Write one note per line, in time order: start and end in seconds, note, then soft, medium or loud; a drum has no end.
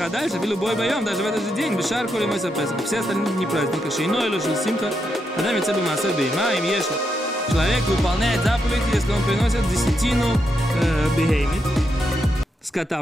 0.00 0.28 A#1 medium
0.00 3.69 C#3 medium
0.00 3.69 F3 medium
0.00 0.17 A#3 medium
0.00 1.82 A#3 medium
0.00 0.17 C#4 medium
0.00 0.17 F4 medium
0.00 3.69 F4 medium
0.00 0.17 A#4 medium
0.00 0.17 C#5 medium
0.00 0.17 C#6 medium
0.00 riser medium
0.07 closed hi-hat soft
0.07 shaker soft
0.19 open hi-hat loud
0.19 shaker medium
0.30 0.64 A#1 medium
0.30 0.40 A#2 medium
0.30 0.40 F3 medium
0.30 0.41 A#3 medium
0.30 0.63 A#3 medium
0.30 0.63 C#4 medium
0.30 0.41 C#4 medium
0.30 0.63 F4 medium
0.30 0.63 A#4 medium
0.30 0.41 A#4 medium
0.30 0.63 C#5 medium
0.30 0.63 C#6 medium
0.30 closed hi-hat soft
0.30 shaker soft
0.42 kick loud
0.42 snare soft
0.42 closed hi-hat medium
0.42 shaker soft
0.54 closed hi-hat soft
0.54 shaker soft
0.65 0.99 A#1 medium
0.65 0.82 A#2 medium
0.65 0.82 F3 medium
0.65 0.82 A#3 medium
0.65 0.99 A#3 medium
0.65 0.99 C#4 medium
0.65 0.82 C#4 medium
0.65 0.99 F4 medium
0.65 0.99 A#4 medium
0.65 0.82 A#4 medium
0.65 1.02 D#5 medium
0.65 0.99 F5 loud
0.65 0.99 F6 loud
0.65 open hi-hat loud
0.65 shaker medium
0.78 closed hi-hat soft
0.78 shaker soft
0.90 kick loud
0.90 snare soft
0.90 closed hi-hat medium
0.90 shaker soft
1.01 1.35 A#1 medium
1.01 1.11 A#2 medium
1.01 1.11 F3 medium
1.01 1.12 A#3 medium
1.01 1.34 A#3 medium
1.01 1.34 C#4 medium
1.01 1.12 C#4 medium
1.01 1.34 F4 medium
1.01 1.34 A#4 medium
1.01 1.12 A#4 medium
1.01 1.34 C#5 medium
1.01 1.34 C#6 medium
1.01 closed hi-hat soft
1.01 shaker soft
1.13 1.21 D#5 medium
1.13 open hi-hat loud
1.13 shaker medium
1.25 1.33 D#5 medium
1.25 closed hi-hat soft
1.25 shaker soft
1.37 1.82 A#1 medium
1.37 1.81 A#3 medium
1.37 1.81 C#4 medium
1.37 1.81 F4 medium
1.37 1.81 A#4 medium
1.37 1.81 C#6 medium
1.37 kick loud
1.37 snare medium
1.37 closed hi-hat medium
1.37 shaker soft
1.48 1.81 A#2 medium
1.48 1.81 F3 medium
1.48 1.81 A#3 medium
1.48 1.82 C#4 medium
1.48 1.82 A#4 loud
1.48 closed hi-hat soft
1.61 open hi-hat loud
1.61 shaker medium
1.72 closed hi-hat soft
1.72 shaker soft
1.83 2.17 A#1 loud
1.83 1.94 A#2 medium
1.83 1.94 F3 medium
1.83 3.71 G#3 medium
1.83 1.94 A#3 medium
1.83 2.06 A#3 medium
1.83 2.06 C#4 medium
1.83 1.94 C#4 medium
1.83 2.06 F4 medium
1.83 2.06 A#4 medium
1.83 1.94 A#4 medium
1.83 2.06 C#5 medium
1.83 kick loud
1.83 snare medium
1.83 closed hi-hat medium
1.83 shaker soft
1.96 closed hi-hat soft
1.96 shaker soft
2.08 open hi-hat loud
2.08 shaker medium
2.19 2.53 A#1 medium
2.19 2.29 A#2 medium
2.19 2.29 F3 medium
2.19 2.30 A#3 medium
2.19 2.52 A#3 medium
2.19 2.52 C#4 medium
2.19 2.30 C#4 medium
2.19 2.52 F4 medium
2.19 2.52 A#4 medium
2.19 2.30 A#4 medium
2.19 2.52 C#5 medium
2.19 2.36 C#5 medium
2.19 2.52 C#6 medium
2.19 closed hi-hat soft
2.19 shaker soft
2.31 kick loud
2.31 snare medium
2.31 closed hi-hat medium
2.31 shaker soft
2.43 closed hi-hat soft
2.43 shaker soft
2.54 2.88 A#1 medium
2.54 2.71 A#2 medium
2.54 2.71 F3 medium
2.54 2.71 A#3 medium
2.54 2.88 A#3 medium
2.54 2.88 C#4 medium
2.54 2.71 C#4 medium
2.54 2.88 F4 medium
2.54 2.72 G#4 medium
2.54 2.88 A#4 medium
2.54 2.71 A#4 loud
2.54 2.88 F5 loud
2.54 2.88 F6 loud
2.54 open hi-hat loud
2.54 shaker medium
2.67 closed hi-hat soft
2.67 shaker soft
2.79 kick loud
2.79 snare medium
2.79 closed hi-hat medium
2.79 shaker soft
2.90 3.24 A#1 loud
2.90 3.00 A#2 medium
2.90 3.00 F3 medium
2.90 3.00 A#3 medium
2.90 3.23 A#3 medium
2.90 3.23 C#4 medium
2.90 3.01 C#4 medium
2.90 3.23 F4 medium
2.90 3.23 A#4 medium
2.90 3.01 A#4 medium
2.90 3.23 C#5 medium
2.90 3.23 C#6 medium
2.90 closed hi-hat soft
2.90 shaker soft
3.02 open hi-hat loud
3.02 shaker medium
3.14 closed hi-hat soft
3.14 shaker soft
3.26 3.71 A#1 medium
3.26 3.70 A#3 medium
3.26 3.70 C#4 medium
3.26 3.70 F4 medium
3.26 3.70 A#4 medium
3.26 3.70 C#5 medium
3.26 3.70 C#6 medium
3.26 kick loud
3.26 snare medium
3.26 open hi-hat medium
3.26 shaker soft
3.37 3.70 A#2 loud
3.37 3.70 F3 medium
3.37 3.70 A#3 medium
3.37 3.71 C#4 medium
3.37 3.71 A#4 loud
3.37 closed hi-hat soft
3.37 shaker soft
3.50 3.73 G#4 medium
3.50 open hi-hat loud
3.50 shaker medium
3.61 closed hi-hat soft
3.61 shaker soft
3.72 4.06 C2 loud
3.72 3.83 C3 medium
3.72 7.01 D#3 medium
3.72 7.01 F#3 medium
3.72 3.83 F#3 medium
3.72 3.83 C4 medium
3.72 3.95 C4 medium
3.72 7.01 C4 medium
3.72 3.95 D#4 medium
3.72 3.83 D#4 medium
3.72 3.95 F#4 medium
3.72 5.60 F#4 medium
3.72 3.95 C5 medium
3.72 3.83 C5 medium
3.72 3.95 D#5 medium
3.72 3.95 D#6 medium
3.72 kick loud
3.72 snare medium
3.72 closed hi-hat medium
3.72 shaker soft
3.85 closed hi-hat soft
3.85 shaker soft
3.97 snare medium
3.97 open hi-hat loud
3.97 shaker medium
4.08 4.42 C2 medium
4.08 4.18 C3 medium
4.08 4.18 F#3 medium
4.08 4.19 C4 medium
4.08 4.41 C4 medium
4.08 4.41 D#4 medium
4.08 4.19 D#4 medium
4.08 4.41 F#4 medium
4.08 4.41 C5 medium
4.08 4.19 C5 medium
4.08 4.41 D#5 medium
4.08 4.41 D#6 medium
4.08 closed hi-hat soft
4.08 shaker soft
4.20 kick loud
4.20 snare medium
4.20 closed hi-hat medium
4.20 shaker soft
4.32 closed hi-hat soft
4.32 shaker soft
4.43 4.65 C2 loud
4.43 4.60 C3 medium
4.43 4.60 F#3 medium
4.43 4.60 C4 medium
4.43 4.66 C4 medium
4.43 4.66 D#4 medium
4.43 4.60 D#4 medium
4.43 4.66 F#4 medium
4.43 4.66 C5 medium
4.43 4.60 C5 medium
4.43 4.66 D#5 medium
4.43 4.66 F#5 medium
4.43 4.66 F#6 medium
4.43 snare medium
4.43 open hi-hat loud
4.43 shaker medium
4.56 closed hi-hat soft
4.56 shaker soft
4.67 5.01 C2 loud
4.67 4.77 C3 medium
4.67 4.78 F#3 medium
4.67 4.78 C4 medium
4.67 4.90 C4 medium
4.67 4.90 D#4 medium
4.67 4.78 D#4 medium
4.67 4.90 F#4 medium
4.67 4.90 C5 medium
4.67 4.78 C5 medium
4.67 4.90 D#5 medium
4.67 4.90 D#6 medium
4.67 kick loud
4.67 snare medium
4.67 closed hi-hat medium
4.67 shaker soft
4.79 closed hi-hat soft
4.79 shaker soft
4.91 snare medium
4.91 open hi-hat loud
4.91 shaker medium
5.02 5.36 C2 loud
5.02 5.13 C3 medium
5.02 5.13 F#3 medium
5.02 5.13 C4 medium
5.02 5.36 C4 medium
5.02 5.36 D#4 medium
5.02 5.13 D#4 medium
5.02 5.36 F#4 medium
5.02 5.36 C5 medium
5.02 5.13 C5 medium
5.02 5.36 D#5 medium
5.02 5.36 D#6 medium
5.02 closed hi-hat soft
5.02 shaker soft
5.15 kick loud
5.15 snare medium
5.15 closed hi-hat medium
5.15 shaker soft
5.27 closed hi-hat soft
5.38 5.60 C2 loud
5.38 5.54 C3 medium
5.38 5.54 F#3 medium
5.38 5.54 C4 medium
5.38 5.60 C4 medium
5.38 5.60 D#4 medium
5.38 5.55 D#4 medium
5.38 5.60 F#4 medium
5.38 5.60 C5 medium
5.38 5.55 C5 medium
5.38 5.60 D#5 medium
5.38 5.60 F#5 loud
5.38 5.60 F#6 loud
5.38 snare medium
5.38 open hi-hat loud
5.38 shaker medium
5.50 closed hi-hat soft
5.50 shaker soft
5.61 5.95 C2 medium
5.61 5.72 C3 medium
5.61 5.72 F#3 medium
5.61 5.72 C4 medium
5.61 5.84 C4 medium
5.61 5.84 D#4 medium
5.61 5.72 D#4 medium
5.61 7.02 F4 medium
5.61 5.84 F#4 medium
5.61 5.84 C5 medium
5.61 5.72 C5 medium
5.61 5.98 D#5 medium
5.61 5.84 D#5 medium
5.61 5.84 D#6 medium
5.61 kick loud
5.61 snare medium
5.61 closed hi-hat medium
5.61 shaker soft
5.74 snare medium
5.74 closed hi-hat soft
5.74 shaker soft
5.86 snare medium
5.86 open hi-hat loud
5.86 shaker medium
5.97 6.07 C2 medium
5.97 6.07 C3 medium
5.97 6.07 F#3 medium
5.97 6.08 C4 medium
5.97 6.08 D#4 medium
5.97 6.08 F#4 medium
5.97 6.08 C5 medium
5.97 6.08 D#5 medium
5.97 6.08 D#6 medium
5.97 snare medium
5.97 closed hi-hat soft
5.97 shaker soft
6.09 6.42 C2 medium
6.09 6.19 C3 medium
6.09 6.19 F#3 medium
6.09 6.19 C4 medium
6.09 6.32 C4 medium
6.09 6.32 D#4 medium
6.09 6.20 D#4 medium
6.09 6.32 F#4 medium
6.09 6.32 C5 medium
6.09 6.20 C5 medium
6.09 6.45 D#5 loud
6.09 6.32 D#5 medium
6.09 6.32 D#6 medium
6.09 kick loud
6.09 snare loud
6.09 closed hi-hat medium
6.09 shaker soft
6.21 snare medium
6.21 closed hi-hat soft
6.21 shaker soft
6.33 snare loud
6.33 open hi-hat loud
6.33 shaker medium
6.44 6.54 C2 loud
6.44 6.54 C3 medium
6.44 6.55 F#3 medium
6.44 6.55 C4 medium
6.44 6.55 D#4 medium
6.44 6.55 F#4 medium
6.44 6.55 C5 medium
6.44 6.55 D#5 medium
6.44 6.55 D#6 medium
6.44 snare medium
6.44 closed hi-hat soft
6.44 shaker soft
6.56 6.78 C2 loud
6.56 6.66 C3 medium
6.56 6.67 C4 medium
6.56 6.78 C4 medium
6.56 6.78 D#4 medium
6.56 6.78 F#4 medium
6.56 6.78 C5 medium
6.56 6.67 C5 medium
6.56 6.78 D#5 medium
6.56 6.78 D#5 loud
6.56 6.78 D#6 medium
6.56 kick loud
6.56 snare loud
6.56 closed hi-hat medium
6.56 swell medium
6.56 shaker soft
6.68 snare medium
6.68 closed hi-hat soft
6.68 shaker soft
6.80 7.02 C2 loud
6.80 6.90 C3 medium
6.80 6.90 F#3 medium
6.80 7.02 C4 medium
6.80 6.90 C4 medium
6.80 7.02 D#4 medium
6.80 6.90 D#4 medium
6.80 7.02 F#4 medium
6.80 7.02 C5 medium
6.80 6.91 C5 medium
6.80 7.02 D#5 medium
6.80 7.02 D#5 loud
6.80 7.02 D#6 medium
6.80 snare loud
6.80 open hi-hat loud
6.80 shaker medium
6.92 snare medium
6.92 closed hi-hat soft
6.92 shaker soft
7.04 7.26 C4 medium
7.04 7.26 D#4 medium
7.04 7.26 F#4 medium
7.04 7.26 C5 medium
7.04 7.26 D#5 loud
7.27 7.49 C4 medium
7.27 7.49 D#4 medium
7.27 7.49 F#4 medium
7.27 7.49 C5 medium
7.27 7.49 D#5 loud
7.27 high tom medium
7.39 mid tom medium
7.51 7.84 A#1 loud
7.51 11.25 C#3 medium
7.51 11.25 F3 medium
7.51 11.25 A#3 medium
7.51 7.73 A#3 medium
7.51 7.73 C#4 medium
7.51 7.73 F4 medium
7.51 11.25 F4 medium
7.51 7.73 A#4 medium
7.51 7.73 C#5 medium
7.51 7.73 C#6 medium
7.51 kick loud
7.51 closed hi-hat medium
7.51 crash loud
7.51 downlifter medium
7.51 shaker medium
7.63 closed hi-hat soft
7.63 shaker soft
7.75 open hi-hat loud
7.86 8.20 A#1 medium
7.86 8.19 A#3 medium
7.86 8.19 C#4 medium
7.86 8.19 F4 medium
7.86 8.19 A#4 medium
7.86 8.19 C#5 medium
7.86 8.19 C#6 medium
7.86 closed hi-hat soft
7.86 shaker medium
7.98 kick loud
7.98 snare loud
7.98 closed hi-hat medium
7.98 shaker medium
8.10 closed hi-hat soft
8.10 shaker soft
8.22 8.55 A#1 loud
8.22 8.55 A#3 medium
8.22 8.55 C#4 medium
8.22 8.55 F4 medium
8.22 8.55 A#4 medium
8.22 8.55 F5 loud
8.22 8.55 F6 loud
8.22 open hi-hat loud
8.34 cross-stick medium
8.34 closed hi-hat soft
8.34 shaker medium
8.46 kick loud
8.46 closed hi-hat medium
8.46 shaker medium
8.57 8.91 A#1 loud
8.57 8.90 A#3 medium
8.57 8.90 C#4 medium
8.57 8.90 F4 medium
8.57 8.90 A#4 medium
8.57 8.90 C#5 medium
8.57 8.90 C#6 medium
8.57 closed hi-hat soft
8.57 shaker soft
8.69 open hi-hat loud
8.81 cross-stick medium
8.81 closed hi-hat soft
8.81 shaker medium
8.93 9.38 A#1 loud
8.93 9.37 A#3 medium
8.93 9.37 C#4 medium
8.93 9.37 F4 medium
8.93 9.37 A#4 medium
8.93 9.37 C#5 medium
8.93 9.37 C#6 medium
8.93 kick loud
8.93 snare loud
8.93 closed hi-hat loud
8.93 shaker medium
9.05 closed hi-hat soft
9.05 shaker soft
9.16 open hi-hat loud
9.28 closed hi-hat soft
9.28 shaker medium
9.40 9.73 A#1 loud
9.40 9.62 A#3 medium
9.40 9.62 C#4 medium
9.40 9.62 F4 medium
9.40 9.62 A#4 medium
9.40 9.62 C#5 medium
9.40 9.62 C#6 medium
9.40 kick loud
9.40 closed hi-hat medium
9.40 shaker medium
9.52 closed hi-hat soft
9.52 shaker soft
9.64 open hi-hat loud
9.75 10.09 A#1 loud
9.75 10.08 A#3 medium
9.75 10.08 C#4 medium
9.75 10.08 F4 medium
9.75 10.08 A#4 medium
9.75 10.08 C#5 medium
9.75 10.08 C#6 medium
9.75 closed hi-hat soft
9.75 shaker medium
9.87 kick loud
9.87 snare loud
9.87 closed hi-hat loud
9.87 shaker medium
9.99 closed hi-hat soft
9.99 shaker soft
10.11 10.44 A#1 medium
10.11 10.44 A#3 medium
10.11 10.44 C#4 medium
10.11 10.44 F4 medium
10.11 10.44 A#4 medium
10.11 10.44 F5 loud
10.11 10.44 F6 loud
10.11 open hi-hat loud
10.23 cross-stick medium
10.23 closed hi-hat soft
10.23 shaker medium
10.35 kick loud
10.35 closed hi-hat medium
10.35 shaker medium
10.46 10.79 A#1 loud
10.46 10.79 A#3 medium
10.46 10.79 C#4 medium
10.46 10.79 F4 medium
10.46 10.79 A#4 medium
10.46 10.79 C#5 medium
10.46 10.79 C#6 medium
10.46 closed hi-hat soft
10.46 shaker soft
10.58 open hi-hat loud
10.70 cross-stick medium
10.70 closed hi-hat soft
10.70 shaker medium
10.82 11.27 A#1 loud
10.82 11.26 C#6 medium
10.82 kick loud
10.82 snare loud
10.82 open hi-hat medium
10.82 shaker medium
10.94 closed hi-hat soft
10.94 shaker soft
11.05 open hi-hat loud
11.17 closed hi-hat soft
11.17 shaker medium
11.29 11.62 C2 loud
11.29 12.43 D#3 medium
11.29 12.43 F#3 medium
11.29 11.51 C4 medium
11.29 12.43 C4 medium
11.29 11.51 D#4 medium
11.29 11.51 F#4 medium
11.29 12.43 F#4 medium
11.29 11.51 C5 medium
11.29 11.51 D#5 medium
11.29 11.51 D#6 medium
11.29 kick loud
11.29 closed hi-hat medium
11.29 shaker medium
11.41 closed hi-hat soft
11.41 shaker soft
11.53 open hi-hat loud
11.64 11.98 C2 medium
11.64 11.97 C4 medium
11.64 11.97 D#4 medium
11.64 11.97 F#4 medium
11.64 11.97 C5 medium
11.64 11.97 D#5 medium
11.64 11.97 D#6 medium
11.64 closed hi-hat soft
11.64 shaker medium
11.76 kick loud
11.76 snare loud
11.76 closed hi-hat medium
11.76 shaker medium
11.88 closed hi-hat soft
11.88 shaker soft
12.00 12.33 C2 loud
12.00 12.32 C4 medium
12.00 12.32 D#4 medium
12.00 12.33 F#4 medium
12.00 12.32 C5 medium
12.00 12.33 F#5 loud
12.00 12.33 F#6 loud
12.00 open hi-hat loud
12.12 cross-stick medium
12.12 closed hi-hat soft
12.12 shaker medium
12.23 kick loud
12.23 closed hi-hat medium
12.23 shaker medium
12.35 12.43 C2 loud
12.35 12.43 C4 medium
12.35 12.43 D#4 medium
12.35 12.43 F#4 medium
12.35 12.43 C5 medium
12.35 12.43 D#5 medium
12.35 12.43 D#6 medium
12.35 closed hi-hat soft
12.35 shaker soft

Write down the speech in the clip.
а дальше, филу бой боем, даже в этот же день, вишар коли мой Песаха, все остальные дни праздника, шейно или симха, адам цеби маасер бейма, им ешлой. Человек выполняет заповедь, если он приносит десятину э, бейми, скота.